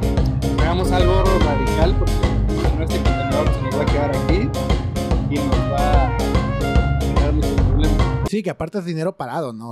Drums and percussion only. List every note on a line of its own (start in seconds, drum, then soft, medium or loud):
0.02 closed hi-hat medium
0.17 kick loud
0.42 closed hi-hat medium
0.58 kick loud
0.58 cross-stick loud
0.84 open hi-hat soft
1.00 kick loud
1.00 hi-hat pedal medium
1.25 closed hi-hat loud
1.41 kick loud
1.41 cross-stick loud
1.67 closed hi-hat medium
1.82 kick loud
2.07 closed hi-hat medium
2.23 kick loud
2.23 cross-stick loud
2.49 open hi-hat medium
2.57 cross-stick medium
2.64 kick loud
2.64 hi-hat pedal medium
2.90 closed hi-hat loud
3.05 kick loud
3.05 cross-stick loud
3.31 closed hi-hat medium
3.47 kick loud
3.71 closed hi-hat medium
3.87 kick loud
3.87 cross-stick loud
4.13 closed hi-hat medium
4.29 kick loud
4.54 closed hi-hat medium
4.70 kick loud
4.70 cross-stick loud
4.96 closed hi-hat medium
5.11 kick loud
5.36 closed hi-hat medium
5.52 kick loud
5.52 cross-stick loud
5.78 closed hi-hat medium
5.93 kick loud
6.19 closed hi-hat loud
6.35 kick loud
6.35 cross-stick loud
6.61 closed hi-hat medium
6.76 kick loud
7.00 closed hi-hat medium
7.16 kick loud
7.16 cross-stick loud
7.42 closed hi-hat medium
7.58 kick loud
7.84 closed hi-hat medium
7.99 kick loud
7.99 cross-stick loud